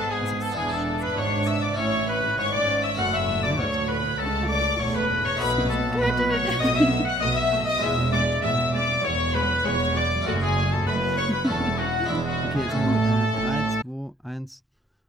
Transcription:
Already playing: double bass section G#1, harpsichord G#2 B3 D4 F#4, cello section G#2, viola section B3, violin section A4 A5, oboe A4
0.10 violin section G#4 G#5, oboe G#4
0.41 oboe A4, violin section A4 A5
0.51 harpsichord B3 D4 E4
0.56 double bass section E1, cello section E2, harpsichord E2, viola section D4, violin section G#4 G#5, oboe G#4
0.71 violin section A4 A5, oboe A4
1.01 violin section B4 B5, oboe B4
1.16 double bass section G#1, cello section G#2, harpsichord G#2, oboe C#5, violin section C#5 C#6
1.46 oboe E5, violin section E5 E6
1.62 oboe D5, violin section D5 D6
1.74 double bass section A1, cello section A2, harpsichord A3 C#4 E4, viola section C#4, oboe C#5, violin section C#6
1.78 harpsichord A2, violin section C#5
2.07 violin section B4 B5, oboe B4
2.37 double bass section G#1, harpsichord G#2, cello section G#2, viola section C#4, violin section C#5 C#6, oboe C#5
2.52 violin section D5 D6, oboe D5
2.83 violin section E5 E6, oboe E5
2.94 cello section F#2, harpsichord A3 C#4 F#4, viola section A3, violin section F#5 F#6
2.99 double bass section F#1, harpsichord F#2, oboe F#5
3.13 oboe E5, violin section E5 E6
3.43 oboe D5, violin section D5 D6
3.58 double bass section D2, harpsichord D2, cello section D2, viola section A3, oboe C#5, violin section C#5 C#6
3.88 oboe B4, violin section B4 B5
4.18 double bass section C#2, cello section C#2, harpsichord C#2, viola section A3, oboe A4, violin section A4 A5
4.49 oboe D5, violin section D5 D6
4.79 double bass section E1, harpsichord E2, cello section E2, viola section A3, oboe C#5, violin section C#5 C#6
4.95 oboe B4, violin section B4 B5
5.25 violin section C#5 C#6, oboe C#5
5.36 double bass section B1, harpsichord A3 D#4 F#4, viola section A3, oboe B4, violin section B4 B5
5.41 harpsichord B2, cello section B2
5.69 viola section A3, oboe A4, violin section A4 A5
6.00 double bass section B1, cello section B2, harpsichord B2, viola section A3, violin section B4 B5, oboe B4
6.30 viola section A3, oboe C#5, violin section C#5 C#6
6.60 double bass section B1, harpsichord B2, cello section B2, viola section A3, oboe D#5, violin section D#5 D#6
6.75 oboe E5, violin section E5 E6
6.92 viola section A3
7.05 oboe F#5, violin section F#5 F#6
7.20 double bass section B1, harpsichord B2, cello section B2, viola section A3, oboe D#5, violin section D#5 D#6
7.35 oboe E5, violin section E5 E6
7.51 viola section A3
7.66 violin section D#5 D#6, oboe D#5
7.78 harpsichord G#3 D4 E4, violin section E5, oboe E5
7.82 double bass section E1, harpsichord E2, cello section E2, viola section G#3, violin section E6
8.12 viola section G#3, violin section D5 D6, oboe D5
8.42 double bass section E1, harpsichord E2, cello section E2, viola section G#3, violin section E5 E6, oboe E5
8.73 viola section G#3, violin section D5 D6, oboe D5
9.03 double bass section E1, harpsichord E2, cello section E2, viola section G#3, violin section C#5 C#6, oboe C#5
9.34 viola section G#3, violin section B4 B5, oboe B4
9.64 double bass section E1, harpsichord E2, cello section E2, viola section G#3, oboe C#5, violin section C#5 C#6
9.94 viola section G#3, violin section D5 D6, oboe D5
10.21 harpsichord A3 C#4
10.25 double bass section F#1, harpsichord F#2, cello section F#2, viola section A3, oboe F#4, violin section F#4 F#5
10.40 violin section G#4 G#5, oboe G#4
10.56 viola section A3
10.71 violin section A4 A5, oboe A4
10.86 double bass section F#1, harpsichord F#2, cello section F#2, viola section A3, violin section B4 B5, oboe B4
11.16 viola section A3, violin section C#5 C#6, oboe C#5
11.32 oboe B4, violin section B4 B5
11.44 harpsichord A3 C#4 E4, viola section C#4, oboe A4, violin section A5
11.48 double bass section E1, harpsichord E2, cello section E2, violin section A4
11.78 viola section C#4, oboe F#4, violin section F#4 F#5
12.05 harpsichord G#3 D4 E4, oboe E4, violin section E5
12.10 double bass section E1, harpsichord E2, cello section E2, viola section D4, violin section E4
12.25 oboe F#4, violin section F#4 F#5
12.40 viola section D4
12.56 oboe G#4, violin section G#4 G#5
12.68 double bass section A1, cello section A2, harpsichord A2 A3 C#4 E4, viola section C#4, oboe A4, violin section A4 A5
13.04 viola section C#4
13.34 double bass section A1, harpsichord A2, cello section A2, viola section C#4
13.65 viola section C#4

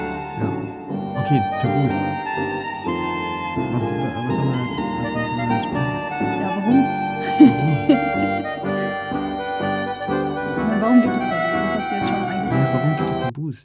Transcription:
Already playing: upright piano D2 D3 F#3 A3 F#4, bandoneon F#5, violin A5
0.40 upright piano A1 A2 D3 F#3 A3 F#4
0.88 upright piano G1 G2 D3 G3 A#3
0.92 upright piano G4, violin G5
1.15 bandoneon D5
1.27 bandoneon G5
1.52 bandoneon D#5
1.64 upright piano D2 D3 G3 A#3 G4, bandoneon F5
1.89 upright piano G1 G2 D#3 A#3 C4 G4, bandoneon G5, violin A#5
2.25 bandoneon A5
2.36 upright piano G1 G2 D#3 A#3 C4 G4
2.63 bandoneon A#5
2.84 upright piano F2 D#3 F3 A3 C4 F4, violin A5, bandoneon C6
3.56 upright piano C2 C3 D#3 A3 C4 F4
3.80 upright piano A#1 A#2 D3 G#3 A#3 F4, violin G#5
4.29 upright piano F1 F2 D3 G#3 A#3 F4, violin A#5
4.54 violin C6
4.58 upright piano C2
4.65 upright piano C#2
4.71 upright piano D2
4.76 upright piano D#2 D#3 G3 A#3 F4, violin A#5
5.04 bandoneon D5
5.15 bandoneon D#5
5.38 bandoneon F5
5.49 upright piano A#1 A#2 D#3 G3 A#3 F4, bandoneon G5
5.71 upright piano D2 D3 F#3 A3 F#4, bandoneon D5
5.75 violin A5
6.11 bandoneon F#5
6.20 upright piano A1 A2 D3 F#3 A3 F#4, bandoneon F#5
6.49 bandoneon D5
6.67 upright piano G1 G2 D3 G3 A#3
6.71 upright piano F4, violin G5, bandoneon G5
7.15 vibraphone A#4
7.39 upright piano D2 D3 G3 A#3 F4
7.52 vibraphone D5
7.66 vibraphone D5, violin F5
7.89 vibraphone A#4, violin D5, bandoneon F5
8.13 upright piano G1 G2 D3 G3 A#3 F4, vibraphone D5
8.18 violin G5
8.44 bandoneon D#5
8.63 upright piano G1 G2 D3 G3 B3 G4, bandoneon B3 D4 G4, violin G5
8.68 bandoneon D5
9.11 upright piano D2 D3 G3 B3 G4, bandoneon B3 D4 G4
9.39 bandoneon B4
9.59 upright piano G1 G2 D3 G3 B3 G4, bandoneon B3 D4 G4 D5
9.86 bandoneon B4
10.00 bandoneon D5
10.07 upright piano D2 D3 G3 B3 G4, bandoneon B3 D4 G4
10.12 bandoneon C5
10.36 upright piano C#2, bandoneon B4
10.46 upright piano D2
10.51 upright piano D#2
10.56 upright piano E2 E3 G3 B3 F#4, bandoneon G3 E4 F#4, violin F#5
10.70 bandoneon D5
10.83 bandoneon E5
11.04 upright piano B1 B2 E3 G3 B3 F#4, bandoneon G3 E4 F#4 F#5
11.20 bandoneon G5
11.31 bandoneon E5
11.52 upright piano E2 E3 G3 B3 F#4, bandoneon G3 E4 F#4
11.79 bandoneon G5
12.01 upright piano B1 B2 E3 G3 B3 F#4, bandoneon G3 E4 F#4
12.26 bandoneon F#5
12.34 upright piano C#2
12.39 upright piano D2
12.44 upright piano D#2, bandoneon F#5
12.50 upright piano E2 E3 G3 C4 G4, bandoneon E3 C4 E4 G4 E5, violin G5
12.97 upright piano E2 E3 G3 C4 G4, bandoneon E3 C4 E4 G4
13.21 bandoneon C5

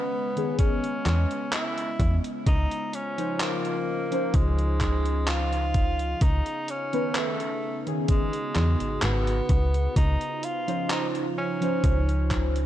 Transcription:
Already playing: ambient pad C#3 G#3 B3 C#4 D#5, tenor saxophone B3
0.36 synth keys D#3 B3 C#4 G#4, closed hi-hat
0.59 tenor saxophone C#4, kick, closed hi-hat
0.84 closed hi-hat
1.06 fm bass E2, clap, closed hi-hat
1.31 closed hi-hat
1.53 tenor saxophone E4, clap, closed hi-hat
1.78 closed hi-hat
1.99 fm bass E2, kick, closed hi-hat
2.24 closed hi-hat
2.46 fm bass C#2, ambient pad C#3 F4 C5, tenor saxophone D#4, kick, closed hi-hat
2.71 closed hi-hat
2.93 tenor saxophone C#4, closed hi-hat
3.17 synth keys F3 C#4 D#4 C5, closed hi-hat
3.40 tenor saxophone A#3, clap, closed hi-hat
3.65 closed hi-hat
4.11 synth keys F3 C#4 D#4 C5, closed hi-hat
4.34 fm bass C#2, tenor saxophone G#3, kick, closed hi-hat
4.58 closed hi-hat
4.81 kick, clap, closed hi-hat
5.06 closed hi-hat
5.27 tenor saxophone F4, clap, closed hi-hat
5.53 closed hi-hat
5.74 kick, closed hi-hat
5.99 closed hi-hat
6.21 fm bass C#2, ambient pad C#3 B3 C#4 D#4 G#4, tenor saxophone D#4, kick, closed hi-hat
6.46 closed hi-hat
6.68 tenor saxophone C#4, closed hi-hat
6.93 synth keys D#3 B3 C#4 B4, closed hi-hat
7.15 tenor saxophone A3, clap, closed hi-hat
7.40 closed hi-hat
7.86 synth keys D#3 B3 C#4 G#4, closed hi-hat
8.08 tenor saxophone G#3, ambient pad F#4, kick, closed hi-hat
8.33 closed hi-hat
8.55 fm bass E2, clap, closed hi-hat
8.80 fm bass G#1, closed hi-hat
9.02 fm bass G#1, tenor saxophone B3, clap, closed hi-hat
9.27 closed hi-hat
9.49 fm bass C#2, kick, closed hi-hat
9.74 closed hi-hat
9.96 fm bass C#2, ambient pad D#4 F4 C5, tenor saxophone D#4, kick, closed hi-hat
10.21 closed hi-hat
10.43 tenor saxophone F4, closed hi-hat
10.67 synth keys F3 C#4 D#4 C5, closed hi-hat
10.90 tenor saxophone D#4, clap, closed hi-hat
11.15 closed hi-hat
11.38 tenor saxophone C#4
11.60 synth keys F3 C#4 D#4 C5, closed hi-hat
11.84 fm bass C#2, kick, closed hi-hat
12.09 closed hi-hat
12.31 kick, clap, closed hi-hat
12.56 closed hi-hat

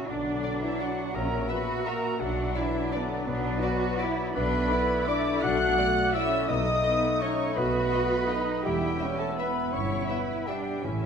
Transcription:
Already playing: harp A#2 A#3 E4 F#4 C#5 E5 F#5 E6
0.02 harp C#4
0.09 double bass section B1, harp B2, french horn section D3, bassoon F#3, clarinet D4, cello section D4, viola section D4, violin section D5, flute D5, oboe D5
0.18 harp F#3
0.27 harp B3
0.35 harp F#4
0.44 violin section D5, harp D5
0.54 harp B4
0.62 french horn section E3, clarinet E4, viola section E4, violin section E5, flute E5, harp F#5
0.72 harp D6
0.79 french horn section F#3, clarinet F#4, viola section F#4, violin section D5 F#5, flute F#5, harp F#5
0.90 harp D5
0.99 harp F#4
1.07 harp B3
1.15 double bass section A#1, harp A#2, french horn section A#3, cello section C#4, clarinet A#4, viola section A#4, oboe E5, violin section A#5, flute A#5
1.23 harp A#3
1.32 harp C#4
1.41 harp F#4
1.49 french horn section B3, cello section F#4, clarinet B4, viola section B4, violin section E5 B5, harp E5, flute B5
1.59 harp C#5
1.68 harp F#5
1.77 harp E6
1.86 french horn section A#3, clarinet A#4, viola section A#4, violin section E5 A#5, harp F#5, flute A#5
1.95 harp E5
2.04 harp F#4
2.13 harp C#4
2.20 double bass section B1, harp B2, bassoon F#3, french horn section F#3, cello section D4, clarinet F#4, viola section F#4, flute F#5, violin section F#5
2.29 harp F#3
2.38 harp B3
2.47 harp F#4
2.56 french horn section E3, clarinet E4, viola section E4, harp D5, violin section D5 E5, flute E5
2.65 harp B4
2.74 harp F#5
2.84 harp D6
2.92 french horn section D3, cello section B3, clarinet D4, viola section D4, violin section D5, flute D5, oboe D5, harp F#5
3.02 harp D5
3.11 harp F#4
3.19 harp B3
3.27 double bass section B1, harp B2, french horn section B2, clarinet B3, viola section B3, cello section D4, violin section B4, flute B4
3.36 harp F#3
3.44 harp B3
3.53 harp F#4
3.62 cello section F#4, harp D5, violin section D5
3.71 harp B4
3.81 harp F#5
3.90 harp D6
3.99 cello section E4, violin section D5, harp F#5
4.08 harp D5
4.17 harp F#4
4.27 harp B3
4.34 double bass section B1, harp B2, bassoon A3, french horn section B3, cello section D4, clarinet B4, viola section B4, oboe D5, flute B5, violin section B5
4.44 harp F#3
4.53 harp A3
4.62 harp F#4
4.71 cello section E4, harp D5, violin section D5
4.81 harp A4
4.90 harp F#5
4.99 harp D6
5.08 french horn section D4, viola section D5, clarinet D5, violin section D5 D6, harp F#5, flute D6
5.17 harp D5
5.26 harp F#4
5.34 harp A3
5.42 double bass section B1, harp B2, cello section D4, french horn section F#4, viola section F#5, clarinet F#5, flute F#6, violin section F#6
5.51 harp F#3
5.60 harp A3
5.78 cello section A3, harp D5, violin section D5
5.87 harp A4
6.05 harp D6
6.14 cello section C#4, french horn section E4, violin section D5 E6, clarinet E5, viola section E5, flute E6
6.24 harp D5
6.32 harp F#4
6.41 harp A3
6.48 double bass section B1, harp B2, bassoon A3, cello section B3, french horn section D#4, clarinet D#5, viola section D#5, oboe D#5, flute D#6, violin section D#6
6.57 harp F#3
6.66 harp A3
6.75 harp F#4
6.84 cello section B3, violin section D#5, harp D#5
6.94 harp A4
7.04 harp F#5
7.13 harp D#6
7.21 french horn section C#4, cello section D#4, clarinet C#5, viola section C#5, violin section D#5 C#6, harp F#5, flute C#6
7.31 harp D#5
7.48 harp A3
7.56 double bass section B1, harp B2, french horn section B3, cello section F#4, viola section B4, clarinet B4, flute B5, violin section B5
7.65 harp F#3
7.75 harp A3
7.84 harp F#4
7.93 violin section D#5
8.02 harp A4
8.12 harp F#5
8.21 harp D#6
8.29 cello section D#4, violin section D#5, harp F#5
8.39 harp D#5
8.48 harp F#4
8.56 harp A3
8.64 double bass section E1, harp E2, french horn section G3, bassoon B3, cello section E4, viola section G4, clarinet G4, oboe E5, violin section G5, flute G5
8.74 harp B2
8.83 harp B3
8.91 harp E4
8.99 cello section C#4, violin section E5, harp E5
9.10 harp B4
9.18 french horn section A3, clarinet A4, viola section A4, harp E5, violin section A5, flute A5
9.29 clarinet C#5, harp E6
9.37 cello section B3, french horn section B3, clarinet B4, viola section B4, harp E5, violin section E5 B5, flute B5
9.48 harp E4
9.57 harp B3
9.65 harp B2
9.72 double bass section G1, harp G2, french horn section C#4, cello section E4, clarinet C#5, viola section C#5, violin section C#6, flute C#6
9.83 harp G3
9.91 harp B3
10.00 harp E4
10.08 french horn section B3, viola section B4, clarinet B4, violin section E5 B5, harp E5, flute B5
10.19 harp B4
10.28 harp E5
10.38 harp E6
10.47 french horn section G3, cello section D4, viola section G4, clarinet G4, violin section E5 G5, harp E5, flute G5
10.57 harp E4
10.66 harp B3
10.75 harp G3
10.84 double bass section A1, timpani A2, harp A2, french horn section E3, cello section C#4, bassoon C#4, clarinet E4, viola section E4, violin section E5, flute E5, oboe E5
10.91 timpani A2, harp E3
10.99 timpani A2, harp C#4

